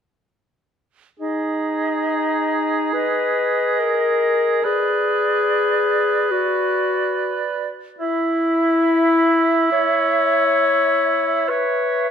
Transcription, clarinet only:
1.19 D#4
2.94 B4
3.80 A#4
4.65 G#4
6.31 F#4
7.99 E4
9.72 C#5
11.48 B4

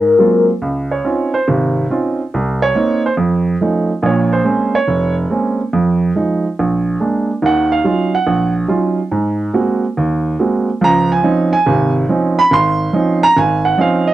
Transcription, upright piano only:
Already playing: G#2
0.19 F#3 G#3 A#3 C4 F4
0.62 C#2
0.91 C#5
1.05 C4 C#4 D#4 F4
1.34 C5
1.47 G#1 C3
1.90 C4 C#4 D#4 F4
2.34 C2
2.62 C#5
2.75 A#3 C4 D#4
3.06 C5
3.17 F2
3.61 F3 A3 C#4 D#4
4.02 A#1 A#2 C#5
4.33 C5
4.44 G#3 A#3 C4 C#4
4.75 C#5
4.88 F1
5.30 G#3 A#3 C4 C#4
5.73 F2
6.15 F3 G#3 D#4
6.59 A#1
7.00 G#3 A#3 D4
7.42 D#2 D#3 F#5
7.72 F5
7.84 F#3 C#4 D#4 F4
8.15 F#5
8.27 A#1
8.68 F#3 C#4 D#4 F4
9.11 G#2
9.53 G#3 A#3 C4 F#4
9.97 D#2
10.39 G#3 A#3 C4 F#4
10.81 C#2 F3 A#5
11.12 G#5
11.23 F3 C4 C#4 D#4
11.53 G#5
11.66 G#1 C3
12.09 F3 C4 C#4 D#4
12.39 B5
12.51 G#1 C6
12.93 F3 C4 C#4 D#4
13.23 A#5
13.37 G#1 G#5
13.65 F#5
13.78 F3 C4 C#4 D#4 F5
14.07 D#5

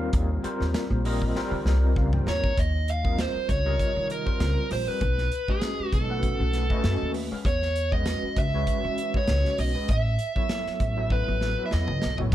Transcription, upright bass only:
0.13 D#2
0.44 muted upright bass stroke
0.60 D#2
0.90 A#1
1.35 muted upright bass stroke
1.51 D#3
1.65 C2
1.96 C#2
2.26 D#2
2.58 D#2
3.35 muted upright bass stroke
3.49 C#2
3.96 D#3
4.40 C#2
4.71 A#1
4.88 muted upright bass stroke
5.01 B1
5.79 muted upright bass stroke
5.93 B1
6.40 B1
6.84 F#2
7.02 D#2
7.31 muted upright bass stroke
7.45 E2
8.23 muted upright bass stroke
8.36 C#2
8.84 E3
9.28 C#2
9.58 B1
9.76 muted upright bass stroke
9.89 A1
10.67 muted upright bass stroke
10.80 A1
11.28 A1
11.73 E2
11.90 C#2
12.04 B1
12.20 A1

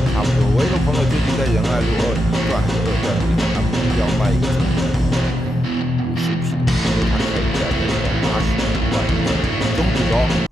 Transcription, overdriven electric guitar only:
0.06 E2 B2 E3
0.24 E2 B2
0.42 E2 B2
0.59 E2 B2 E3
0.76 E2 B2
0.93 E2 B2
1.12 A2 E3 A3
1.28 A2 E3
1.47 A2 E3
1.64 A2 E3
1.81 A2 E3 A3
1.99 A2 E3
2.16 A2 E3
2.35 A2 E3 A3
2.52 A2 E3
2.70 A2 E3
2.88 A2 E3 A3
3.04 A2 E3
3.22 A2 E3
3.40 A2 E3 A3
3.56 A2 E3
3.74 E2 B2 E3
3.91 E2 B2 E3
4.08 E2 B2
4.25 E2 B2
4.43 E2 B2
4.60 E2 B2 E3
4.77 E2 B2
4.94 E2 B2
5.12 E2 B2 E3
5.30 E2 B2
5.46 E2 B2
5.64 E2 B2 E3
5.81 E2 B2
5.99 E2 B2
6.17 E2 B2 E3
6.33 E2 B2
6.51 E2 B2
6.69 A2 E3 A3
6.85 A2 E3 A3
7.02 A2 E3 A3
7.20 A2 E3 A3
7.38 A2 E3 A3
7.55 A2 E3 A3
7.73 A2 E3 A3
7.91 A2 E3 A3
8.08 A2 E3 A3
8.24 A2 E3 A3
8.41 A2 E3 A3
8.58 A2 E3 A3
8.76 A2 E3 A3
8.92 A2 E3 A3
9.09 A2 E3 A3
9.27 D3 A3 D4
9.44 A2 E3 A3
9.62 A2 E3 A3
9.78 A2 E3 A3
9.95 A2 E3 A3
10.13 A2 E3 A3
10.31 A2 E3 A3

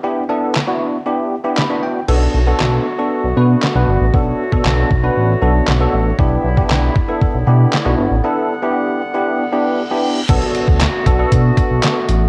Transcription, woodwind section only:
2.09 D3 A3 B3 F#4
4.14 C#5
6.19 D3 G3 B3 E4
8.24 F#5
10.29 D3 A3 B3 F#4

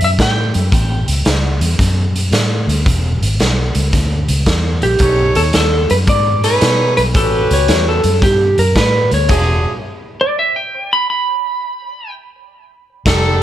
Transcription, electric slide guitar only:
0.04 E5
0.22 G5
4.83 G4
5.36 A4
5.55 A4
5.91 B4
6.09 D5
6.44 B4
6.97 B4
7.16 A4
7.54 C#5
7.89 A4
8.23 G4
8.59 A#4
8.77 B4
9.14 C#5
10.21 D5
10.39 E5
10.56 G5
10.93 B5
11.10 B5

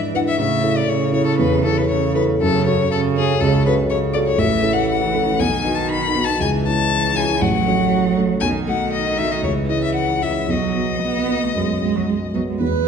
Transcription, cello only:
Already playing: E3
0.38 C#3
0.89 C#3
1.90 C#3
2.42 C#3
2.92 C#3
3.41 C#3
3.92 C#3
4.40 E3
5.39 D#3
6.40 E3
7.41 F#3
8.43 D#3
9.44 E3
10.48 F#3
11.03 B3
11.43 A3
11.56 G#3
11.83 G#3
11.95 F#3
12.08 G#3
12.35 F#3
12.49 G#3
12.61 B4

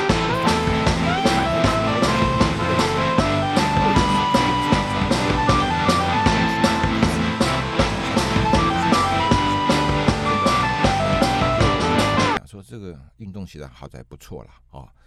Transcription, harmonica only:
0.09 A4
0.29 C5
0.47 A4
1.07 G5
1.47 E5
1.66 A4 C5 E5
1.88 D5
2.08 F4 A4 C5
2.60 F4 A4 C5
2.82 A4
2.99 C5
3.20 E5
3.43 G5
3.59 A5
3.96 B5
5.36 A5
5.49 D6
5.63 G5
5.71 A5
5.87 D6
6.01 G5
6.14 A5
8.45 A5
8.59 D6
8.70 G5
8.82 A5
8.93 D6
9.07 G5
9.20 B5
10.26 D6
10.64 A5
10.84 G5
11.01 E5
11.22 G5
11.41 E5
11.60 D5
11.83 A4
11.97 D5
12.17 C5

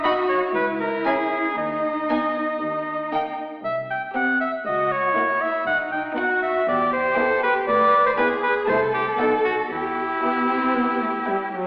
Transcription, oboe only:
0.03 D#5
0.29 C#5
0.55 B4
0.80 A#4
1.05 G#4
1.58 D#5
3.64 E5
3.90 G5
4.15 F#5
4.40 E5
4.66 D#5
4.91 C#5
5.41 E5
5.67 F#5
5.92 G5
6.17 F#5
6.42 E5
6.68 D5
6.93 C5
7.43 B4
7.68 D5
8.06 C5
8.17 B4
8.43 B4
8.69 C5
8.94 G4
9.19 A4
9.44 F#4
9.72 E4

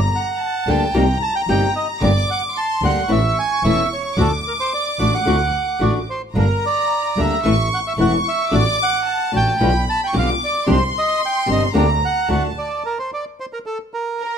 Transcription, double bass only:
0.67 D2
0.93 C2
1.48 G1
2.02 G1
2.82 D2
3.09 A1
3.63 E1
4.17 D2
4.99 A1
5.26 D2
5.81 A1
6.35 G1
7.17 D2
7.43 A1
7.98 E1
8.53 A1
9.34 A1
9.60 B1
10.14 B1
10.68 C2
11.49 G1
11.75 D2
12.29 D2

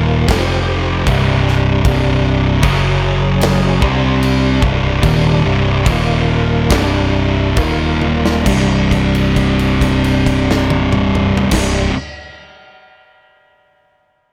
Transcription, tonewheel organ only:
Already playing: D#3 A#3 F4
0.28 F3 C4 G4
1.05 C3 G3 D4
2.63 F#3 C#4 G#4
3.83 C3 G3 D4
5.87 D#3 A#3 F4
6.72 C3 G3 D4
7.58 D#3 A#3 F4
8.46 C3 G3 D4
11.53 C3 G3 D4

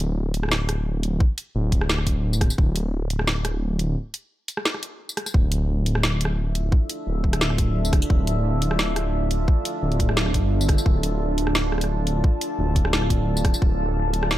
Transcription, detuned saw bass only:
Already playing: D1
1.55 D1
2.07 D1
2.58 D1
5.34 D1
7.07 D1
7.58 D1
8.10 D1
9.82 D1
10.34 G1
10.86 D1
12.59 D1
13.10 D1
13.62 D1

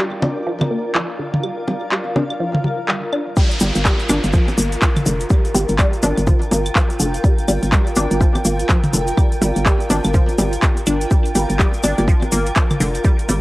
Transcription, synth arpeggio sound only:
0.22 D4
0.46 F3
0.71 A#3
0.95 F3
1.19 D3
1.43 G3
1.68 G3
1.92 G3
2.16 D4
2.40 F3
2.64 G3
2.88 G3
3.13 D4
3.37 G3
3.61 G3
3.85 G3
4.09 D4
4.34 F3
4.58 A#3
4.82 F3
5.06 D3
5.30 G3
5.55 G3
5.79 G3
6.03 D4
6.27 F3
6.51 A#3
6.75 F3
7.00 D3
7.24 G3
7.48 G3
7.72 G3
7.96 D4
8.21 F3
8.45 A#3
8.69 F3
8.93 D3
9.18 G3
9.42 G3
9.66 G3
9.90 D4
10.14 F3
10.38 G3
10.63 G3
10.87 D4
11.11 G3
11.35 G3
11.59 G3
11.84 D4
12.08 F3
12.32 A#3
12.56 F3
12.80 D3
13.05 G3
13.29 G3

